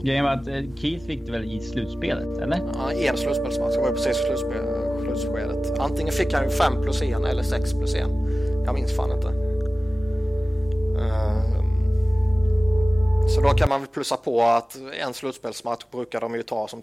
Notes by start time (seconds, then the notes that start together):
Already playing: A#1 F2 A#2 A#3 F4 A4 A#4 D5
13.40 A2
13.51 C#5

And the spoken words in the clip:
Grejen var att uh, Keith fick det väl i slutspelet, eller? Ja, en slutspelsmatch. Det var ju precis slutspel, slutskedet. Antingen fick han ju fem plus en eller sex plus en. Jag minns fan inte. Uh, så då kan man väl plussa på att en slutspelsmatch brukar de ju ta som